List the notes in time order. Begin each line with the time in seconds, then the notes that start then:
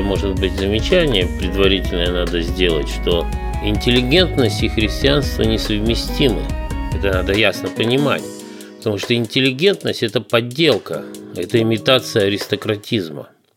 Already playing: D#1 C#3 D#3 G3 C#4 D#4 G4 C#5 A#5
0.16 D#2 B3 B4, kick, closed hi-hat
0.37 D#2 C#4 C#5 D#5, kick, open hi-hat
0.58 snare, clap, closed hi-hat
0.78 D#1 C#4 C#5, kick
0.90 snare
1.00 B3 B4, closed hi-hat
1.07 closed hi-hat
1.12 cross-stick, closed hi-hat
1.21 D#2 A#3 A#4, kick, open hi-hat
1.38 G#3 D#4
1.42 G#1 B2 G#3 F#4 G#4 D#5, kick, closed hi-hat
1.47 B4
1.64 B1 F#3 F#4, kick
1.84 G#1 E3 E4, kick, closed hi-hat
2.06 G#1 F#3 F#4, kick, closed hi-hat
2.27 snare, clap, closed hi-hat
2.48 G#1 F#3 F#4, kick, closed hi-hat
2.69 E3 E4 E5, closed hi-hat
2.90 F#3 F#4 F#5, closed hi-hat
3.11 G#1 G#3 G#4 G#5, kick, closed hi-hat
3.32 G#1 F#3 F#4, kick, closed hi-hat
3.53 G#1 E3 E4, kick, closed hi-hat
3.74 G#1 F#3 F#4 F#5, kick, closed hi-hat
3.81 closed hi-hat
3.86 closed hi-hat
3.91 closed hi-hat
3.96 snare, clap, closed hi-hat
4.15 G#2 F#3 G#3 D#4 F#4, kick
4.19 B4
4.38 E3 E4, closed hi-hat
4.45 closed hi-hat
4.52 closed hi-hat
4.59 D#2 D#4 D#5, kick, closed hi-hat
4.76 D#3 D#4
4.80 D#1 C#3 G3 D#4 G4 D#5, kick, closed hi-hat
4.85 C#5
5.01 D#1 C#4 C#5, kick
5.23 D#2 B3 B4, kick, closed hi-hat
5.44 D#1 C#4 C#5, kick, closed hi-hat
5.65 snare, clap, closed hi-hat
5.76 G1
5.86 G1 C#4 C#5, kick, closed hi-hat
6.07 B3 B4 G5, closed hi-hat
6.29 C#4 C#5 G#5, closed hi-hat
6.49 D#1 D#4 D#5 A#5, kick, closed hi-hat
6.70 D#1 C#4 C#5, kick, cross-stick, closed hi-hat
6.92 D#2 B3 B4, kick, closed hi-hat
7.13 D#2 C#4 C#5 D#5, kick, open hi-hat
7.34 snare, clap, closed hi-hat
7.54 C#4 C#5
7.66 snare
7.76 B3 B4, closed hi-hat
7.83 closed hi-hat
7.88 cross-stick, closed hi-hat
7.98 A#3 A#4, open hi-hat
8.14 G#3 D#4, closed hi-hat
8.19 F#4, crash
8.23 B4
8.39 closed hi-hat
8.61 closed hi-hat
8.82 closed hi-hat
9.03 snare, clap, closed hi-hat
9.24 closed hi-hat
9.46 closed hi-hat
9.66 closed hi-hat
9.74 closed hi-hat
9.81 closed hi-hat
9.88 closed hi-hat
10.08 closed hi-hat
10.30 closed hi-hat
10.51 closed hi-hat
10.72 snare, clap, closed hi-hat
10.91 G#3 D#4 F#4, closed hi-hat
10.95 B4
11.15 closed hi-hat
11.35 closed hi-hat
11.42 closed hi-hat
11.50 D#3, closed hi-hat
11.55 D#4 G4, closed hi-hat
11.61 C#5
11.77 closed hi-hat
11.99 closed hi-hat
12.20 closed hi-hat
12.41 snare, clap, closed hi-hat
12.63 closed hi-hat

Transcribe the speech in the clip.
может быть, замечание предварительное надо сделать, что интеллигентность и христианство несовместимы. Это надо ясно понимать. Потому что интеллигентность– это подделка, это имитация аристократизма.